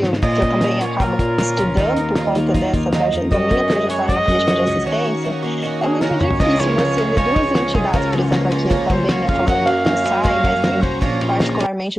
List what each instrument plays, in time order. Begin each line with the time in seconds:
Already playing: clean electric guitar G#2 F#3 C4
0.03 tine electric piano G#2, clean electric guitar C#4, snare
0.13 clean electric guitar D#4, snare
0.22 twelve-string acoustic guitar A#2 F3 A#3 C#4 F4, tine electric piano A#2, trumpet D#5, kick, crash
0.42 tine electric piano A#2, twelve-string acoustic guitar A#3 C#4 F4, kick, closed hi-hat
0.61 twelve-string acoustic guitar A#2 F3 A#3 C#4 F4, tine electric piano A#2, snare, closed hi-hat
0.80 tine electric piano A#2, twelve-string acoustic guitar A#3 C#4 F4, trumpet C#5, closed hi-hat
1.00 twelve-string acoustic guitar F3 A#3 C#4 F4, trumpet A#4, kick, closed hi-hat
1.19 tine electric piano A#2, twelve-string acoustic guitar A#3 C#4 F4, kick, closed hi-hat
1.38 twelve-string acoustic guitar A#2 F3 A#3 C#4 F4, tine electric piano A#2, snare, closed hi-hat
1.58 tine electric piano C#2, twelve-string acoustic guitar A#3 C#4 F4, closed hi-hat
1.77 tine electric piano D#2, twelve-string acoustic guitar D#3 A#3 D#4 F4, trumpet A#4, kick, closed hi-hat
1.96 tine electric piano D#2, twelve-string acoustic guitar A#3 D#4, closed hi-hat
2.15 tine electric piano D#2, twelve-string acoustic guitar D#3 A#3 D#4 F4, snare, closed hi-hat
2.35 tine electric piano D#2, twelve-string acoustic guitar A#3 D#4 F4, closed hi-hat
2.54 twelve-string acoustic guitar D#3 A#3 D#4 F4, kick, closed hi-hat
2.73 tine electric piano D#2, twelve-string acoustic guitar A#3 D#4 F4, kick, closed hi-hat
2.92 tine electric piano D#2, twelve-string acoustic guitar D#3 A#3 D#4 F4, snare, closed hi-hat
3.12 tine electric piano F2, twelve-string acoustic guitar A#3 D#4 F4, closed hi-hat
3.31 tine electric piano F#2, twelve-string acoustic guitar F#3 G#3 C#4 F#4, analog synth pad G#4 C#5 F#5 C#6, trumpet D#5, kick, closed hi-hat
3.50 tine electric piano F#2, twelve-string acoustic guitar G#3 C#4 F#4, kick, closed hi-hat
3.70 tine electric piano F#2, twelve-string acoustic guitar F#3 G#3 C#4 F#4, snare, closed hi-hat
3.89 tine electric piano F#2, twelve-string acoustic guitar G#3 C#4 F#4, trumpet C#5, closed hi-hat
4.08 twelve-string acoustic guitar F#3 G#3 C#4 F#4, trumpet D#5, kick, closed hi-hat
4.27 tine electric piano F#2, twelve-string acoustic guitar G#3 C#4 F#4, kick, closed hi-hat
4.47 tine electric piano F#2, twelve-string acoustic guitar F#3 G#3 C#4 F#4, snare, closed hi-hat
4.66 tine electric piano C#2, twelve-string acoustic guitar G#3 C#4 F#4, closed hi-hat
4.85 twelve-string acoustic guitar D#3 A#3 C#4 F#4, analog synth pad A#4 D#5, trumpet C#5
5.04 twelve-string acoustic guitar A#3 C#4 F#4
5.24 twelve-string acoustic guitar D#3 A#3 C#4 F#4
5.43 twelve-string acoustic guitar A#3 C#4 F#4
5.62 twelve-string acoustic guitar D#3 A#3 C#4 F#4
5.81 twelve-string acoustic guitar A#3 C#4 F#4, trumpet G#4
6.01 twelve-string acoustic guitar D#3 A#3 C#4 F#4, trumpet A#4, snare
6.11 high tom
6.20 twelve-string acoustic guitar A#3 C#4 F#4, trumpet C#5, mid tom
6.31 floor tom
6.40 tine electric piano C#2, twelve-string acoustic guitar C#3 F3 G#3 C#4 F4, analog synth pad F4 C#5 G#5 C#6, trumpet D#5, kick, crash
6.59 tine electric piano C#2, clean electric guitar F3, twelve-string acoustic guitar G#3 C#4 F4, trumpet C#5, ride
6.78 tine electric piano C#2, twelve-string acoustic guitar F3 G#3 C#4 F4, snare, ride
6.97 tine electric piano C#2, twelve-string acoustic guitar G#3 C#4 F4, ride
7.17 twelve-string acoustic guitar C#3 F3 G#3 C#4 F4, trumpet C#5, kick, ride
7.35 tine electric piano C#2, twelve-string acoustic guitar G#3 C#4 F4, kick, ride
7.55 tine electric piano C#2, twelve-string acoustic guitar F3 G#3 C#4 F4, snare, ride
7.74 tine electric piano C2, twelve-string acoustic guitar G#3 C#4 F4, trumpet G#4, kick, ride
7.93 tine electric piano C#2, twelve-string acoustic guitar C#3 F3 A#3 C#4 F4, trumpet A#4, analog synth pad A#5, kick, ride
8.12 tine electric piano C#2, clean electric guitar F3, twelve-string acoustic guitar A#3 C#4 F4, ride
8.32 tine electric piano C#2, twelve-string acoustic guitar F3 A#3 C#4 F4, snare, ride
8.51 tine electric piano C#2, twelve-string acoustic guitar A#3 C#4 F4, ride
8.70 twelve-string acoustic guitar C#3 F3 A#3 C#4 F4, kick, ride
8.89 tine electric piano C#2, twelve-string acoustic guitar A#3 C#4 F4, trumpet C5, kick, ride
9.08 tine electric piano C#2, twelve-string acoustic guitar F3 A#3 C#4 F4, trumpet C#5, snare, ride
9.27 tine electric piano F2, twelve-string acoustic guitar A#3 C#4 F4, trumpet F5, kick, ride
9.47 twelve-string acoustic guitar F#2 C#3 F#3 A#3 C#4 F#4, tine electric piano F#2, analog synth pad F#4 A#5, trumpet F#5, kick, ride
9.66 tine electric piano F#2, twelve-string acoustic guitar F#3 A#3 C#4 F#4, trumpet F5, ride
9.85 tine electric piano F#2, twelve-string acoustic guitar F#3 A#3 C#4 F#4, snare, ride
10.04 tine electric piano F#2, twelve-string acoustic guitar F#3 A#3 C#4 F#4, ride
10.24 twelve-string acoustic guitar F#2 C#3 F#3 A#3 C#4 F#4, trumpet F5, kick, ride
10.42 tine electric piano F#2, twelve-string acoustic guitar F#3 A#3 C#4 F#4, kick, ride
10.62 tine electric piano F#2, twelve-string acoustic guitar F#3 A#3 C#4 F#4, snare, ride
10.81 tine electric piano C2, twelve-string acoustic guitar F#3 A#3 C#4 F#4, trumpet C5, kick, ride
11.01 tine electric piano A#1, twelve-string acoustic guitar A#2 F3 A#3 C#4 F4, analog synth pad F4, trumpet C#5, kick, ride
11.20 tine electric piano A#1, clean electric guitar F3, twelve-string acoustic guitar A#3 C#4 F4, ride
11.39 tine electric piano A#1, twelve-string acoustic guitar F3 A#3 C#4 F4, snare, ride
11.59 tine electric piano A#1, twelve-string acoustic guitar A#3 C#4 F4, ride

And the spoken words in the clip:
eu, que eu também acabo estudando por conta dessa da minha trajetória na política de assistência, é muito difícil você ver duas entidades, por exemplo, aqui também, né, falando da FUNSAI, mas em particularmente